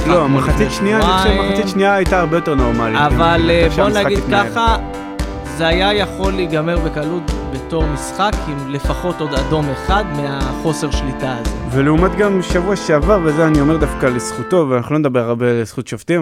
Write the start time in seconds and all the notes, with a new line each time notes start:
Already playing: F2 A3 C4 E4 F4 C5
0.00 C5
0.24 F2, ride
0.49 F2 A3 C4 E4 F4 G4 C5, kick, ride
0.75 F2, ride
0.93 A4
1.01 F2 A3 C4 E4 F4 C5, kick, snare, clap, ride
1.16 floor tom
1.28 G2 D4 G4 B4, kick, crash
1.54 ride
1.80 ride
2.06 G2 D4 G4 A4, kick, snare, clap
2.32 G2, ride
2.58 G2 D4 G4 A4 D5, kick, snare
2.73 snare
2.84 G2
2.99 high tom
3.10 G2 D4 G4 B4, kick, mid tom
3.36 F2, floor tom
3.51 floor tom
3.62 G2 B3 D4 G4 D5, kick, closed hi-hat
3.89 closed hi-hat
4.15 G2 B3 D4 G4 D5, kick, snare, clap, closed hi-hat
4.41 G2, closed hi-hat
4.67 G2 B3 D4 G4 F5, kick, closed hi-hat
4.92 G2, closed hi-hat
5.19 G2 B3 D4 G4 D5, kick, snare, clap, closed hi-hat
5.34 floor tom
5.45 F2, closed hi-hat
5.72 G2 B3 D4 G4 E5, kick, closed hi-hat
5.97 closed hi-hat, floor tom
6.24 G2 B3 D4 G4 D5, kick, snare, clap, closed hi-hat
6.50 G2, closed hi-hat
6.76 G2 B3 D4 G4 D5, kick, closed hi-hat
7.02 G2, closed hi-hat
7.28 G2 B3 D4 G4 A4, kick, snare, clap, closed hi-hat
7.43 floor tom
7.54 B2, closed hi-hat
7.80 C3 C4 E4 G4 D5, kick, crash
8.06 closed hi-hat
8.32 C3 C4 E4 G4 D5, kick, snare, clap, closed hi-hat
8.39 E5
8.58 closed hi-hat
8.84 C3 C4 E4 G4 D5, kick, closed hi-hat
9.10 C3, closed hi-hat
9.25 B4
9.36 C3 C4 E4 G4 D5, kick, snare, clap, closed hi-hat
9.50 floor tom
9.62 C3 A4, closed hi-hat
9.88 D3 A3 D4 F4 D5, kick, closed hi-hat
10.14 closed hi-hat
10.41 D3 A3 D4 E4 D5, kick, snare, clap, closed hi-hat
10.48 F4
10.67 D3, closed hi-hat
10.93 D3 A3 D4 F4 D5, kick, closed hi-hat
11.19 D3, closed hi-hat
11.45 D3 E4 C5, kick, snare, clap, closed hi-hat
11.60 F4 D5, floor tom
11.71 D2 G4 E5, closed hi-hat
11.87 A4 F5
11.97 E2 E3 A3 C4 E4 C5, kick, closed hi-hat
12.23 closed hi-hat
12.50 E2 A3 C4 E4 C5, kick, snare, clap, closed hi-hat
12.76 E2, closed hi-hat
13.02 E2 A3 C4 E4 G4 C5, kick, closed hi-hat
13.28 E2, closed hi-hat
13.54 E2 A3 C4 E4 C5, kick, snare, clap, closed hi-hat
13.69 floor tom
13.80 F2 A3 F4 G4 C5, kick, closed hi-hat
14.07 A4, closed hi-hat
14.32 closed hi-hat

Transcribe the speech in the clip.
לא, כמו לפני מחצית שנייה, אני חושב. מחצית שנייה הייתה הרבה יותר נורמלית. אבל אה, בוא נגיד. ככה, זה היה יכול להיגמר בקלות בתור משחק עם לפחות עוד אדום אחד מהחוסר שליטה הזה. ולעומת גם שבוע שעבר, וזה אני אומר דווקא לזכותו, ואנחנו לא נדבר הרבה לזכות שופטים,